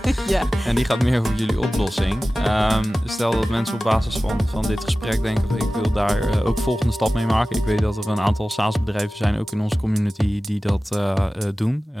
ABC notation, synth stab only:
X:1
M:4/4
L:1/16
Q:"Swing 16ths" 1/4=124
K:Gm
V:1 name="Synth stab"
z12 z [G,DB] [G,DB] z | z16 | z12 z [G,DB] [G,DB] z | z16 |
z16 | z16 |]